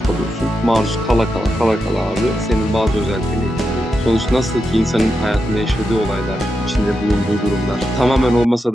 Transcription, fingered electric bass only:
\new Staff \with { instrumentName = "Fingered electric bass" } { \clef bass \time 4/4 \key a \lydian \tempo 4 = 85 a,,8 a,,8 a,,8 a,,8 e,8 a,,8 a,,8 dis,8 | e,,8 e,,8 e,,8 e,,8 b,,8 e,,8 e,,8 a,,8 | b,,8 b,,8 b,,8 b,,8 fis,8 b,,8 b,,8 b,,8 | }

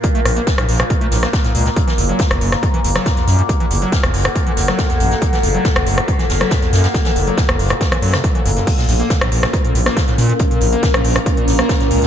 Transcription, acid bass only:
\new Staff \with { instrumentName = "Acid bass" } { \clef bass \time 4/4 \key ges \lydian \tempo 4 = 139 bes,16 a16 a,16 bes16 r16 a,16 bes,16 bes,16 bes,16 a16 a,16 bes16 r16 a,16 bes,16 bes,16 | ges,16 e16 e,16 ges16 ges,16 e,16 ges,16 ges,16 ges,16 e16 e,16 ges16 ges,16 e,16 ges,16 ges,16 | ges,16 e16 e,16 ges16 ges,16 e,16 ges,16 ges,16 ges,16 e16 e,16 ges16 ges,16 e,16 ges,16 ges,16 | ges,16 e16 e,16 ges16 ges,16 e,16 ges,16 ges,16 ges,16 e16 e,16 ges16 ges,16 e,16 ges,16 ges,16 |
ges,16 e16 e,16 ges16 ges,16 e,16 ges,16 ges,16 ges,16 e16 ges16 ces16 ges,16 e16 ges,16 ges,16 | bes,16 bes,16 a,16 bes16 bes,16 a,16 bes,16 bes,16 bes,16 bes,16 a,16 bes16 bes,16 a,16 bes,16 bes,16 | bes,16 bes,16 a,16 bes16 bes,16 a,16 bes,16 bes,16 bes,16 bes,16 a,16 bes16 bes,16 a,16 bes,16 bes,16 | }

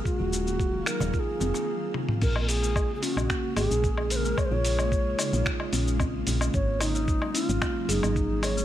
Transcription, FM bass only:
\new Staff \with { instrumentName = "FM bass" } { \clef bass \time 4/4 \key bes \minor \tempo 4 = 111 r16 ees,,4~ ees,,16 r16 ees,,16 r8 f,,16 r4 r16 | bes,,4~ bes,,16 r8 bes,,16 r8 aes,,16 bes,,4~ bes,,16 | r16 bes,,4~ bes,,16 r16 bes,,16 r8 bes,,4 bes,,8 | aes,,4~ aes,,16 r8 aes,,16 r8 ges,,16 aes,,4~ aes,,16 | }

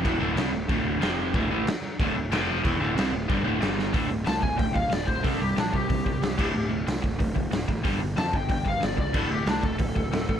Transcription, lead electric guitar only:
\new Staff \with { instrumentName = "Lead electric guitar" } { \time 4/4 \key d \minor \tempo 4 = 184 r1 | r1 | r1 | r4 a''8 gis''8 g''8 f''8 d''8 c''8 |
a'8 g'8 d'8 g'2~ g'8~ | g'8 r2. r8 | r4 a''8 g''8 g''8 f''8 d''8 d''8 | a'8 g'8 d'8 a'2~ a'8 | }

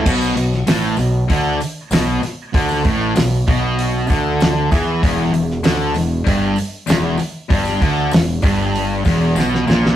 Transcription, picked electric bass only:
\new Staff \with { instrumentName = "Picked electric bass" } { \clef bass \time 4/4 \key a \lydian \tempo 4 = 97 b,,8 b,,8 a,,8 b,,8 d,8 r8 b,,8 r8 | d,8 a,,8 b,,8 b,,4 d,4 e,8 | e,,8 e,,8 d,8 e,,8 g,,8 r8 e,,8 r8 | g,,8 d,8 e,,8 g,,4 e,,8 b,,8 ais,,8 | }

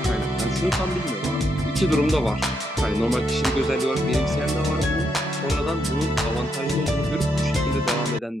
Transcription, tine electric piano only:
\new Staff \with { instrumentName = "Tine electric piano" } { \time 4/4 \key d \mixolydian \tempo 4 = 88 <d b c' e'>4.~ <d b c' e'>16 <d b c' e'>4 <d b c' a'>16 r4 | r4. r16 <cis d fis e'>4 <d fis cis' e'>4~ <d fis cis' e'>16~ | <d fis cis' e'>4.~ <d fis cis' e'>16 <cis d fis e'>4.~ <cis d fis e'>16 <d c' d' g'>8 | }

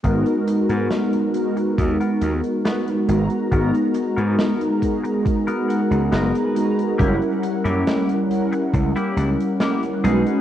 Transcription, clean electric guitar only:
\new Staff \with { instrumentName = "Clean electric guitar" } { \time 4/4 \key gis \minor \tempo 4 = 69 << { r1 | r2 r8 fis''8 b'4 | r1 | } \\ { <b fis' ais'>16 r8 <b fis' ais'>8 r4 <b fis' ais'>16 r8 <b fis' b'>16 r8. | <b fis' ais'>16 r8 <b fis' ais'>8 r4 <b fis' ais'>16 r8 <b fis' ais'>16 r8. | <ais e' g'>16 r8 <ais e' g'>8 r4 <ais e' g'>16 r8 <ais e' g'>16 r16 <cis' dis' gis'>8 | } >> }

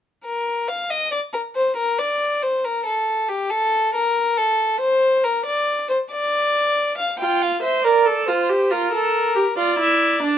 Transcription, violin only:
\new Staff \with { instrumentName = "Violin" } { \time 4/4 \key f \mixolydian \tempo 4 = 69 r16 bes'8 f''16 ees''16 d''16 bes'16 c''16 bes'16 d''8 c''16 bes'16 a'8 g'16 | a'8 bes'8 a'8 c''8 bes'16 d''8 c''16 d''4 | f''16 g''16 f''16 e''16 d''8 c''8 bes'4 d''4 | }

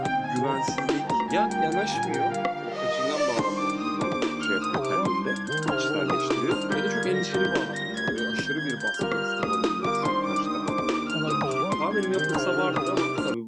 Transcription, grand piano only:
\new Staff \with { instrumentName = "Grand piano" } { \time 4/4 \key c \minor \tempo 4 = 144 r1 | r1 | <ees d' c''>4 r8 <ees d' c''>4. r4 | r4. <ees d' c''>4. r8 <ees d' c''>8 |
<g f' bes'>4 r8 <g f' bes'>4. r4 | r4. <g f' bes'>4. r8 <g f' bes'>8 | <ees d' c''>4 r8 <ees d' c''>4. r4 | r4. <ees d' c''>4. r8 <ees d' c''>8 | }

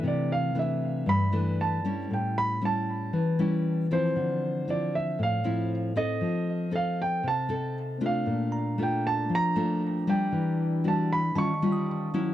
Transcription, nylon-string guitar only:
\new Staff \with { instrumentName = "Nylon-string guitar" } { \time 4/4 \key a \minor \tempo 4 = 117 << { <e a d'>4 <e a d'>4. <e a d'>4 <g cis' e'>8~ | <g cis' e'>4 <g cis' e'>4. <g cis' e'>4 <f c' e'>8~ | <f c' e'>4 <f c' e'>4. <f c' e'>4 <c' dis' a'>8~ | <c' dis' a'>4 <c' ees' a'>4. <c' ees' a'>4 <a d' f'>8~ |
<a d' f'>4 <a d' f'>4 r8 <a d' f'>4 <g d'>8~ | <g d'>4 <g d' fis'>8 r8 <g cis' eis'>8 <g cis' eis'>4 <fis cis' e'>8 | } \\ { c2 g,2 | a,2 e2 | d2 a,2 | f2 c2 |
bes,2 f2 | e2 dis2 | } >> }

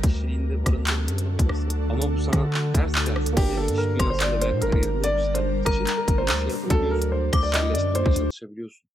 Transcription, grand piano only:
\new Staff \with { instrumentName = "Grand piano" } { \time 4/4 \key g \minor \tempo 4 = 144 r1 | r1 | g'8 a'8 bes'8. c''16 d''8 c''8 bes'4 | d''8. c''8. bes'8. bes'8 c''4~ c''16 |
a'8 bes'8 c''8. d''16 ees''8 d''8 c''4 | }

